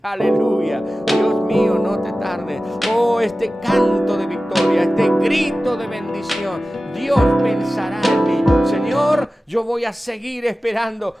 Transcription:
0.20 G2 A3 D4 F#4 G4
0.24 B4
0.43 B3
0.65 F#3
0.87 B3
1.07 A3 D4 F#4 G4, clap
1.12 A4
1.30 F#3
1.51 G3 A3 B3 D4 F#4
1.55 B4
1.74 D4
1.95 G2
2.17 B3
2.39 F#3
2.61 B3
2.82 D4, clap
3.04 F#3
3.26 B3
3.47 D4
3.68 G2 G3 D4 E4 F#4
3.72 B4
3.91 B3
4.13 E3
4.34 B3
4.55 G3 D4 E4 F#4, clap
4.59 B4
4.78 E3
4.98 G3 B3 D4 E4 F#4
5.03 B4
5.21 D4
5.43 G2
5.65 B3
5.87 E3
6.09 B3
6.30 D4, clap
6.52 E3
6.74 B3
6.96 D4
7.16 C3 G3 C4 D4 E4, kick
7.20 B4
7.39 B3
7.61 G3
7.82 B3
8.03 G3 C4 D4 E4, clap
8.07 A4
8.26 G3
8.46 G3 B3 C4 D4 E4, kick
8.50 B4
8.70 E4
8.91 C3
9.13 B3

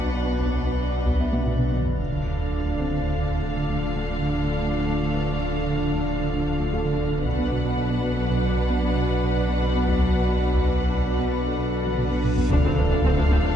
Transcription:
Already playing: B1 B2 F#3 D4 B4 D5 F#5 A5
0.01 B2
0.14 B2
0.27 B2
0.40 B2, taiko
0.53 B2
0.67 B2
0.80 B2
0.93 B2
1.06 B2, taiko
1.20 B3 E5
1.33 B2, taiko high
1.46 B3, taiko low-mid
1.59 B2, taiko low-mid
1.72 B2, taiko mid
1.85 B2, taiko low
1.97 D1 D2 D3 F3 D4 F4 A4 D5 F5, taiko
2.12 D3
2.26 D2
2.39 D2
2.52 D2
2.65 D2
2.78 D3 C4 C5, taiko
2.91 D3
3.03 D2
3.18 D2
3.31 D2
3.43 D3
3.57 D3
3.69 D2
3.83 D2
3.96 D2
4.09 D2
4.22 D3
4.35 D2
4.48 D3
4.61 D2
4.75 D3
4.88 D2
5.01 D2
5.14 D2 B4
5.27 D2
5.40 D3
5.53 D3
5.67 D2
5.80 D2
5.93 D2
6.06 D3
6.20 D3
6.34 D2
6.46 D2
6.59 D2
6.72 D2 A4
6.85 D3
6.98 D2
7.12 D3
7.23 B1 B2 F#3 D4 F#4 B4 D5 F#5, taiko
7.39 B3
7.52 B2
7.65 B2
7.78 B2
7.90 B2
8.04 B3, taiko
8.17 B3
8.31 B2
8.44 B2
8.57 B2
8.70 B3
8.83 B3
8.96 B2
9.10 B2
9.23 B2
9.36 B2
9.49 B3
9.62 B2 B3 B4
9.76 B3
9.88 B2, taiko, reverse cymbal
10.01 B3
10.16 B2
10.28 B2
10.41 B2
10.54 B2, taiko
10.68 B3
10.81 B3
10.94 B2, taiko
11.07 B2
11.19 B2
11.33 B3
11.46 B3 A4
11.59 B2
11.72 B2
11.84 B2, taiko mid
11.98 B2, taiko low-mid
12.11 B3, taiko low-mid
12.24 B2, taiko low-mid
12.38 B3, taiko low
12.50 D1 D2 D3 F3 A3 D4 F4 A4 D5 F5, taiko, impact
12.64 D2 D3 C4, taiko mid
12.78 D2 D3 D4 B4
12.90 D2 D3 D4, taiko
13.03 D2 D3 C4, taiko mid
13.16 D2 D3 D4, taiko
13.30 D2 D3 C4
13.43 D2 D3 D4

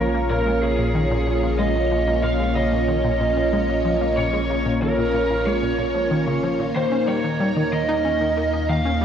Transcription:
Already playing: A#1 A#3 C#4 F4 A#4 C#5
0.14 A#3
0.30 A#2 A#4
0.47 G#3
0.62 C#3 G#4
0.79 A#2
0.95 D#3
1.11 A#2
1.27 A#2
1.43 A#2
1.59 G#3 D#5
1.76 A#2
1.92 F3
2.08 A#3
2.23 A#2 F5
2.40 G#3
2.56 C#3 D#5
2.73 A#2
2.88 D#3
3.04 A#2
3.21 A#2
3.37 A#2
3.53 G#3
3.69 A#2
3.85 F3
4.01 A#3
4.17 A#2 C#5
4.33 G#3
4.50 C#3
4.66 A#2
4.82 D#3 A#4
4.98 A#2
5.14 A#2
5.30 A#2
5.46 G#3 C#5
5.63 A#2
5.79 A#2
5.95 F3
6.11 D#3
6.27 C#3
6.43 F3
6.59 A#2
6.76 D#2 D#3 D#4 A#4 C5
6.92 C#4
7.08 G3 C#5
7.24 D#3
7.40 G3
7.56 D#3
7.72 D#3 D#5
7.89 D#4
8.05 C#4
8.21 D#3
8.37 A#3
8.53 D#4
8.69 D#3 F5
8.85 C#4
9.01 G3

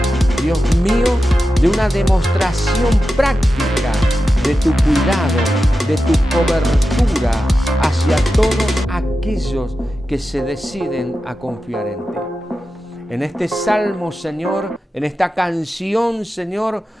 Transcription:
Already playing: F4 G#4 C5
0.04 C2, closed hi-hat
0.12 snare
0.21 kick, closed hi-hat
0.29 snare
0.37 snare, closed hi-hat
0.55 F#1, closed hi-hat
0.64 snare
0.72 F1, kick, closed hi-hat
0.89 F4 G#4 C5, closed hi-hat
1.06 C2, snare, closed hi-hat
1.15 snare
1.23 snare, closed hi-hat
1.31 F4 G#4 C5, kick, closed hi-hat
1.40 closed hi-hat
1.56 F1, kick, closed hi-hat
1.65 snare
1.73 F1, snare, closed hi-hat
1.82 kick, closed hi-hat
1.90 closed hi-hat
2.07 kick, closed hi-hat, open hi-hat
2.23 F2 F4 G#4 C5, closed hi-hat
2.41 G#1, snare, closed hi-hat
2.51 snare
2.58 closed hi-hat
2.67 F4 G#4 C5
2.75 F1, closed hi-hat
2.84 snare
2.92 kick, closed hi-hat
3.01 snare
3.09 snare, closed hi-hat
3.25 F1, closed hi-hat
3.43 C2 C4 G4 D5 E5, kick, closed hi-hat
3.60 D4 E4 C5, closed hi-hat
3.76 G1, snare, closed hi-hat
3.84 snare
3.94 snare, closed hi-hat
4.02 D4 E4 C5, kick
4.11 closed hi-hat
4.28 C2, kick, closed hi-hat
4.36 snare
4.44 C2, snare, closed hi-hat
4.53 kick, closed hi-hat
4.62 closed hi-hat
4.78 kick, closed hi-hat, open hi-hat
4.95 C2 D4 E4 C5, closed hi-hat
5.12 E2, snare, closed hi-hat
5.21 snare
5.29 closed hi-hat
5.38 D4 E4 C5
5.45 G2, closed hi-hat
5.55 snare
5.63 kick, closed hi-hat
5.72 snare
5.80 snare, closed hi-hat
5.97 D2, closed hi-hat
6.06 snare
6.14 C2 C5, kick, closed hi-hat
6.31 D4 E4 C5, closed hi-hat
6.48 G1, snare, closed hi-hat
6.57 snare
6.65 snare, closed hi-hat
6.73 kick, snare
6.82 snare, closed hi-hat
6.90 snare, closed hi-hat
6.99 C2, kick, snare, closed hi-hat
7.07 snare, closed hi-hat
7.16 C2, snare, closed hi-hat
7.24 kick, snare
7.33 snare, closed hi-hat
7.49 kick, closed hi-hat, open hi-hat
7.67 C2 D4 E4 C5, closed hi-hat
7.83 E2, snare, closed hi-hat
7.92 snare
8.01 closed hi-hat
8.09 snare, closed hi-hat
8.17 G2, kick, snare, closed hi-hat
8.25 snare
8.34 C2, kick, snare, closed hi-hat
8.43 snare, closed hi-hat
8.51 snare, closed hi-hat
8.60 snare, closed hi-hat
8.68 snare, closed hi-hat
8.76 snare, closed hi-hat
8.85 F4 C5 F5 G#5, closed hi-hat, impact
9.02 F4 G#4 C5, closed hi-hat
9.19 closed hi-hat
9.28 snare
9.36 snare, closed hi-hat
9.45 F4 G#4 C5
9.53 closed hi-hat
9.70 closed hi-hat
9.79 snare
9.87 closed hi-hat
9.96 closed hi-hat
10.04 closed hi-hat
10.21 closed hi-hat, open hi-hat
10.38 F4 G#4 C5, closed hi-hat
10.55 closed hi-hat
10.63 snare
10.72 closed hi-hat
10.80 F4 G#4 C5
10.89 closed hi-hat
10.98 snare
11.06 closed hi-hat
11.14 snare
11.23 closed hi-hat
11.40 closed hi-hat
11.48 snare
11.56 closed hi-hat
11.73 F4 G#4 C5, closed hi-hat
11.90 closed hi-hat
11.98 snare
12.07 snare, closed hi-hat
12.16 F4 G#4 C5, closed hi-hat
12.24 closed hi-hat
12.40 closed hi-hat
12.50 snare
12.58 closed hi-hat
12.66 closed hi-hat
12.75 closed hi-hat
12.92 closed hi-hat, open hi-hat
13.09 closed hi-hat
13.26 closed hi-hat
13.35 snare
13.42 closed hi-hat
13.51 F4 G#4 C5
13.60 closed hi-hat
13.69 snare
13.77 closed hi-hat
13.85 snare
13.94 closed hi-hat
14.10 closed hi-hat
14.27 C4 G4 D5 E5, closed hi-hat
14.45 D4 E4 C5, closed hi-hat
14.61 closed hi-hat
14.70 snare

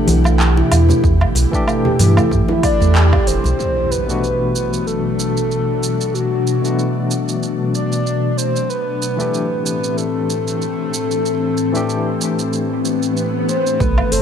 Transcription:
Already playing: B2 E3 A3 D4 G4 F#5
0.07 B1 E3, open hi-hat, high conga, shaker
0.24 A3, high conga, low woodblock, shaker
0.40 clap, shaker
0.57 E4, muted conga
0.72 E2 E3, open hi-hat, low woodblock, shaker
0.89 A3, muted conga, high conga, low conga, shaker
1.03 E2 E4, kick, shaker
1.21 high conga, low woodblock
1.35 B1, open hi-hat, muted conga, shaker
1.51 E3 A3 D4 G4, kick, shaker
1.67 A3, low woodblock, shaker
1.85 G4, low conga
1.99 G2 E3, open hi-hat, high conga, shaker
2.17 A3, low conga, low woodblock, shaker
2.31 G2, kick, shaker
2.48 E4, high conga
2.63 D5, kick, open hi-hat, low woodblock, shaker
2.80 E2 A3, high conga, shaker
2.95 clap, shaker
3.13 G4, kick, low woodblock
3.27 E1 C5, open hi-hat, shaker
3.44 B1, muted conga, high conga, shaker
3.59 B2 F#3 A3 D4, impact, shaker
3.91 B4, shaker
4.07 B2 E3 A3 D4 F#4, shaker
4.24 shaker
4.55 B4, shaker
4.73 shaker
4.87 A4, shaker
5.19 shaker
5.37 shaker
5.51 shaker
5.83 shaker
6.01 shaker
6.14 F#4, shaker
6.47 shaker
6.62 B2 E3 A3 D4 F#4, shaker
6.79 shaker
7.11 shaker
7.28 shaker
7.43 shaker
7.74 D5, shaker
7.92 shaker
8.07 shaker
8.31 D5
8.37 C5, shaker
8.56 shaker
8.69 A2 E3 A3 C4 B4, shaker
9.02 shaker
9.17 E3 A3 D4 G4, shaker
9.34 shaker
9.65 B4, shaker
9.84 shaker
9.97 A4, shaker
10.30 shaker
10.48 shaker
10.62 shaker
10.94 shaker
11.11 shaker
11.26 shaker
11.57 shaker
11.72 E3 A3 D4, shaker
11.76 G4
11.89 shaker
12.21 shaker
12.39 shaker
12.52 swell, shaker
12.85 shaker
13.03 shaker
13.17 shaker
13.48 C5, shaker
13.67 shaker
13.80 B1 A3 B4, kick, shaker
13.98 low woodblock
14.12 F#1 A4 C5, open hi-hat, shaker

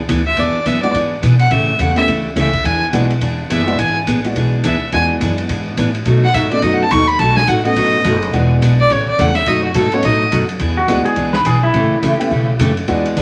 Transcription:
0.09 D2 E3 B3 D4 G#4, kick, hi-hat pedal, ride
0.27 E5
0.37 E2 E3 B3 D4 G#4 D5, kick, ride
0.54 muted upright bass stroke
0.66 F#2 E3 B3 D4 G#4 E5, kick, hi-hat pedal, ride
0.82 G#3 B3 D4 E4 F#4 D5, ride
0.94 G#2 E3 B3 D4 G#4, kick, ride
1.22 B2 E3 B3 D4 G#4, kick, hi-hat pedal, ride
1.39 F#5, ride
1.51 A2 C#3 E3 A3 C#4 G4 E5, kick, ride
1.79 E2 C#3 E3 A3 C#4 G4 F#5, kick, hi-hat pedal, ride
1.96 A3 B3 C#4 E4 G4 E5, ride
2.07 D2 C#3 E3 A3 C#4 G4, kick, ride
2.36 C#2 C#3 E3 A3 C#4 G4 E5, kick, hi-hat pedal, ride
2.53 kick, ride
2.64 E2 E3 B3 D4 G#4 G#5, kick, ride
2.93 B1 E3 G#3 B3 D4 E4 F#4 G#4, kick, hi-hat pedal, ride
3.10 ride
3.21 E1 E3 B3 D4 G#4, kick, ride
3.50 F#1 E3 B3 D4 G#4 E5, kick, hi-hat pedal, ride
3.66 G#3 B3 D4 E4 F#4, ride
3.79 G#1 E3 B3 D4 G#4 G#5, kick, ride
4.07 A1 E3 B3 D4 G#4, kick, hi-hat pedal, ride
4.24 G#3 B3 D4 E4 F#4, ride
4.35 B1 E3 B3 D4 G#4, kick, ride
4.64 D2 E3 B3 D4 G#4 E5, kick, hi-hat pedal, ride
4.92 E2 E3 G#3 B3 D4 E4 F#4 G#4 G#5, kick, ride
5.21 F#2 E3 B3 D4 G#4, kick, hi-hat pedal, ride
5.38 ride
5.49 G#2 E3 B3 D4 G#4, kick, ride
5.77 A2 E3 B3 D4 G#4, kick, hi-hat pedal, ride
5.95 ride
6.05 B2 F#3 A3 D#4 F#4, kick, ride
6.24 F#5
6.34 G#2 B2 F#3 A3 D#4 F#4 E5, kick, hi-hat pedal, ride
6.51 A3 B3 C#4 D#4 F#4 D5, ride
6.62 F#2 B2 F#3 A3 D#4 F#4 D#5, kick, ride
6.73 F#5
6.83 A5
6.91 D#2 B2 F#3 A3 D#4 F#4 C#6, kick, hi-hat pedal, ride
7.08 B5, ride
7.19 B1 B2 F#3 A3 D#4 F#4 A5, kick, ride
7.36 G#5, snare
7.47 A1 B2 F#3 A3 D#4 F#4 F#5, kick, hi-hat pedal, ride
7.64 A3 B3 C#4 D#4 F#4 D#5, ride
7.76 G#1 B2 F#3 A3 D#4 F#4, kick, ride
8.04 F#1 B2 F#3 A3 D#4 F#4, kick, hi-hat pedal, ride
8.22 ride
8.32 E1 E3 G#3 B3 D4 E4 F#4 G#4, kick, ride
8.61 B1 E3 B3 D4 G#4, kick, hi-hat pedal, ride
8.80 D5
8.90 A1 C#3 E3 A3 C#4 G4 C#5, kick, ride
9.09 D5, muted upright bass stroke
9.18 E2 C#3 E3 A3 C#4 G4 F#5, kick, hi-hat pedal, ride
9.35 E5, snare, ride
9.46 F#2 B2 F#3 A3 D#4 F#4 D#5, kick, ride
9.64 F#4
9.74 G#2 B2 F#3 A3 D#4 F#4 A4, kick, hi-hat pedal, ride
9.92 A3 B3 C#4 D#4 F#4 C#5, ride
10.03 A2 B2 F#3 A3 D#4 F#4 D#5, kick, ride
10.31 F#2 B2 F#3 A3 D#4 F#4, kick, hi-hat pedal, ride
10.49 ride
10.59 E2 E3 B3 D4 G#4, kick, ride
10.77 F#4
10.88 D2 E3 G#3 B3 D4 E4 F#4 G#4, kick, hi-hat pedal, ride
11.05 G#4, muted upright bass stroke, ride
11.16 C#2 E3 B3 D4 G#4, kick, ride
11.33 B4, snare
11.45 B1 E3 B3 D4 G#4, kick, hi-hat pedal, ride
11.63 E4
11.74 A1 C#3 E3 A3 C#4 G4, kick, ride
12.02 G1 C#3 E3 A3 C#4 G4, kick, hi-hat pedal, ride
12.18 A3 B3 C#4 E4 G4, ride
12.31 B1 C#3 E3 A3 C#4 G4, kick
12.59 F#2 C#3 E3 A3 C#4 G4, kick, hi-hat pedal, ride
12.77 ride
12.88 E2 E3 G#3 B3 D4 E4 F#4 G#4, kick, ride
13.05 ride
13.17 D2 E3 B3 D4 G#4, kick, hi-hat pedal, ride

